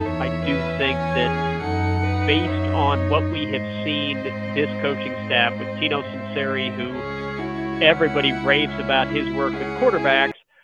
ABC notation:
X:1
M:4/4
L:1/8
Q:1/4=69
K:C#m
V:1 name="Violin"
e2 g2 f2 e d | d4- d d e2 | c2 f2 e2 f g |]
V:2 name="Violin"
c B c G A B c2 | ^B6- B z | G F E2 E2 G2 |]
V:3 name="Viola"
z C2 C D D2 D | z ^B,2 B,2 B,2 B, | C E C E C E C E |]
V:4 name="Cello" clef=bass
E,,2 E,,2 F,,2 F,,2 | G,,2 G,,2 G,,2 G,,2 | C,,8 |]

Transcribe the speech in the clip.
I, I do think that based on what we have seen this coaching staff with Tino Sunseri, who everybody raves about his work with quarterbacks,